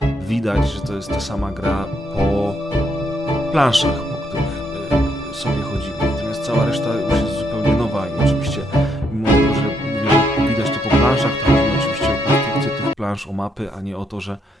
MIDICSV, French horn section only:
0, 0, Header, 1, 2, 480
1, 0, Start_track
1, 0, Tempo, 1090909
1, 244, Time_signature, 4, 2, 24, 8
1, 5690, End_track
2, 0, Start_track
2, 0, Title_t, "French horn section"
2, 0, Program_c, 0, 60
2, 0, Note_on_c, 0, 52, 51
2, 0, Note_on_c, 0, 61, 60
2, 166, Note_off_c, 0, 52, 0
2, 166, Note_off_c, 0, 61, 0
2, 241, Note_on_c, 0, 74, 61
2, 244, Note_on_c, 0, 52, 64
2, 2145, Note_off_c, 0, 74, 0
2, 2146, Note_off_c, 0, 52, 0
2, 2162, Note_on_c, 0, 74, 79
2, 2163, Note_on_c, 0, 52, 71
2, 4011, Note_off_c, 0, 52, 0
2, 4011, Note_off_c, 0, 74, 0
2, 4086, Note_on_c, 0, 52, 71
2, 4086, Note_on_c, 0, 61, 73
2, 4273, Note_off_c, 0, 52, 0
2, 4273, Note_off_c, 0, 61, 0
2, 5044, Note_on_c, 0, 61, 64
2, 5045, Note_on_c, 0, 52, 71
2, 5232, Note_off_c, 0, 61, 0
2, 5233, Note_off_c, 0, 52, 0
2, 5690, End_track
0, 0, End_of_file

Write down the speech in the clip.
widać, że to jest ta sama gra po planszach, po których y, sobie chodzimy. Natomiast cała reszta już jest zupełnie nowa i oczywiście, mimo tego, że mówię, że widać to po planszach, to chodzi mi oczywiście o konstrukcję tych plansz, o mapy, a nie o to, że,